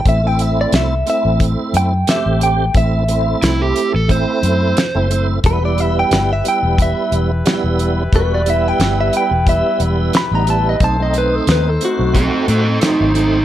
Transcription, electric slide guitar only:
X:1
M:4/4
L:1/16
Q:"Swing 16ths" 1/4=89
K:Em
V:1 name="Electric slide guitar"
z16 | z4 E G2 A c6- c z | z16 | z16 |
z8 [CA]2 [CA]2 [F,^D]2 [F,D]2 |]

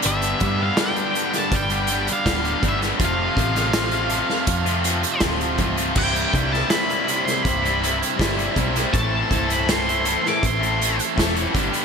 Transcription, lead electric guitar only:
X:1
M:4/4
L:1/16
Q:1/4=81
K:Am
V:1 name="Lead electric guitar"
e3 f g3 a g3 f3 e2 | f12 z4 | g3 a b3 c' b3 z4 z | a3 b c'3 d' c'3 z4 z |]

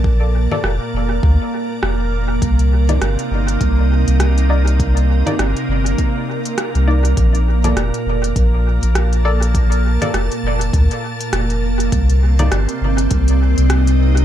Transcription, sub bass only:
X:1
M:4/4
L:1/16
Q:"Swing 16ths" 1/4=101
K:Cdor
V:1 name="Sub bass" clef=bass
B,,,3 z F,,, z F,,,2 D,, z3 F,,,4 | C,,4 G,,, z G,,,2 C,,3 C,,4- C,,- | C,,3 z G,,, z G,,,2 z4 z C,,3 | B,,,4 F,,, z F,,,2 B,,,3 B,,,4- B,,,- |
B,,,3 z F,,, z F,,,2 D,, z3 F,,,4 | C,,4 G,,, z G,,,2 C,,3 C,,4- C,, |]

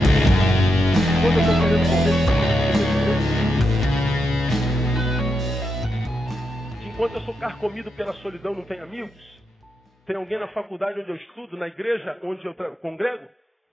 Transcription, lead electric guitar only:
X:1
M:4/4
L:1/16
Q:1/4=68
K:Alyd
V:1 name="Lead electric guitar"
z6 e c e c c4 z2 | z6 B c2 e f g a2 a2- | a2 z12 z2 |]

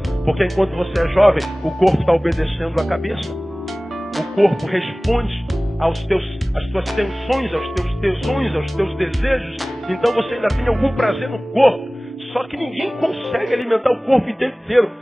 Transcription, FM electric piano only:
X:1
M:6/8
L:1/16
Q:3/8=44
K:Bb
V:1 name="FM electric piano"
[C_D=DFA]4 z2 [CDFa]4 z2 | [B,DFG]4 z2 [B,DFa]4 z2 | [^C=EFG]4 z2 [CFA=e]4 z2 | [CDFA]4 z2 [CDF_A=A]4 z2 |
[B,,C_D=DFA]4 z3 [CF] [DG] [DA] [Gc] [FB] |]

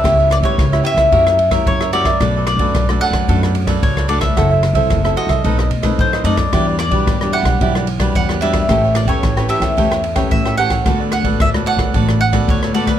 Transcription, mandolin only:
X:1
M:4/4
L:1/16
Q:1/4=111
K:D
V:1 name="Mandolin"
e2 d c3 e6 c2 d2- | d2 d4 f6 c2 d e- | e6 _e6 =c2 d2- | d2 d4 f6 f2 e2- |
e2 d c3 e6 e2 f2- | f2 f2 e2 f4 f2 c2 d B |]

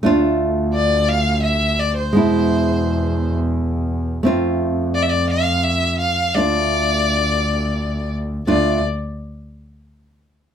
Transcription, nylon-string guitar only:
X:1
M:3/4
L:1/8
Q:1/4=85
K:none
V:1 name="Nylon-string guitar"
[A,DF]6 | [B,,^G,E]6 | [A,CF]6 | [A,DF]6 |
[A,DF] z4 z |]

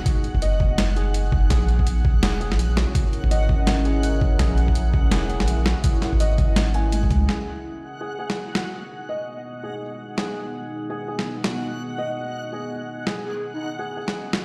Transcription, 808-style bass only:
X:1
M:4/4
L:1/16
Q:"Swing 16ths" 1/4=166
K:G#m
V:1 name="808-style bass" clef=bass
z3 F,,,8- F,,,3 F,,,2 | A,,,8 E,,,3 A,,,4 z | z3 G,,,12- G,,, | A,,,8 E,,,3 A,,,4 z |
z3 G,,,8- G,,,3 C,,2 | z16 | z16 | z16 |
z16 | z16 |]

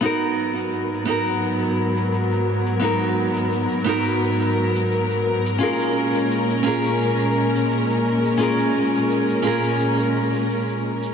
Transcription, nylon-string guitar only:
X:1
M:4/4
L:1/8
Q:1/4=86
K:G#dor
V:1 name="Nylon-string guitar"
[B,DFA]3 [B,DFA]4- [B,DFA] | [B,DFA]3 [B,DFA]4- [B,DFA] | [CEGA]3 [CEGA]4- [CEGA] | [CEGA]3 [CEGA]4- [CEGA] |]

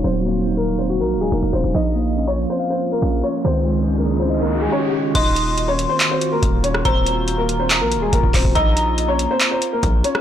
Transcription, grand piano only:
X:1
M:4/4
L:1/16
Q:1/4=141
K:Ebdor
V:1 name="Grand piano"
[Cc]4- [Cc] [B,B]2 [Cc]2 [B,B]2 [A,A] [B,B]2 [Cc]2 | [Ee]4- [Ee] [Dd]2 [Cc]2 [Cc]2 [B,B]3 [Dd]2 | [Cc]4- [Cc] [B,B]2 [Cc]2 [B,B]2 [A,A] [Dd]4 | [Ee]4- [Ee] [Dd]2 [Cc]2 [Cc]2 [B,B]3 [Dd]2 |
[Cc]4- [Cc] [B,B]2 [Cc]2 [B,B]2 [A,A] [B,B]2 [Cc]2 | [Ee]4- [Ee] [Dd]2 [Cc]2 [Cc]2 [B,B]3 [Dd]2 |]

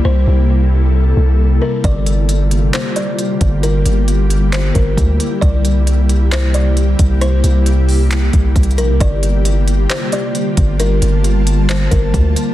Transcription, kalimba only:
X:1
M:4/4
L:1/8
Q:1/4=134
K:Gdor
V:1 name="Kalimba"
c6- c B | d4 c d3 | B4 c B3 | d4 c d3 |
c6- c B | d4 c d3 | B4 c B3 |]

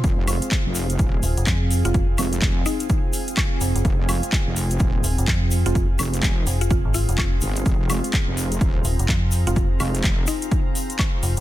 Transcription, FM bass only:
X:1
M:4/4
L:1/16
Q:"Swing 16ths" 1/4=126
K:Fm
V:1 name="FM bass" clef=bass
z8 z2 E,,, F,,, F,,3 F,,,- | F,,,2 z12 F,,, F,,, | z8 z2 E,,, F,,, F,,3 F,,,- | F,,,2 z4 F,,,3 A,,,2 F,,,3 z2 |
z8 z2 E,,, F,,, F,,3 F,,,- | F,,,2 z12 F,,, F,,, |]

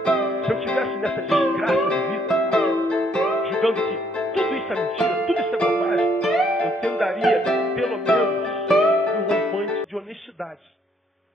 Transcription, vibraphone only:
X:1
M:4/4
L:1/8
Q:"Swing" 1/4=97
K:C
V:1 name="Vibraphone"
G4 E G2 G | E2 G4- G z | A2 F2 d3 A | G2 G2 G2 G2 |]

